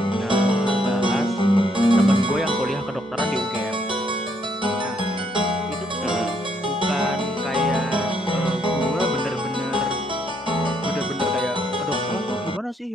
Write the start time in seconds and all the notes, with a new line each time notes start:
Already playing: G2 A3 D4 D5
0.12 A2
0.30 B2 G3 E4 C#5
0.49 D3
0.67 C#3 B4
0.84 B2
1.03 A#2 F#3 F#4 A#4
1.38 G2
1.57 F#2
1.75 A#2 C#5
1.83 D5
1.91 G2 C#5
2.00 D5
2.08 F#2 C#5
2.16 D5
2.23 C#5
2.29 C#2
2.47 D2 F#4 B4
3.18 F#2 A3 A4 F#5
3.36 E5
3.55 A2 D5
3.73 C#5
3.89 F#4 B4
4.08 C#5
4.27 D5
4.43 E5
4.62 G#2 B3 F#5
4.80 A5
4.99 F#2 G#5
5.17 F#5
5.35 F2 G#3 G#4 F5
5.72 D5
5.90 C#5
6.08 G#2 F3 F5
6.28 D5
6.45 C#5
6.64 G#4
6.82 F#2 F#3 F#4 A4
6.99 G#3
7.19 A3
7.37 B3
7.54 E2 C#4 G#4
7.74 A3
7.92 G#2 G#3 E4
8.10 F#3
8.27 F#2 E3
8.46 F#3
8.64 E2 G#3
8.81 A3
9.00 D2 B3 F#4
9.18 D4
9.37 C#4
9.54 B3
9.73 C#2 C#4 G#4
9.91 F#4
10.10 E4
10.28 D4
10.46 E2 A3 C#4
10.65 D4
10.83 F#2 E4
11.01 F#4
11.20 G#2 B3 G#4
11.38 B4
11.56 F#2 A4
11.73 G#4
11.92 B2 D4 F#4 D5
12.10 A2
12.28 G#2
12.47 F#2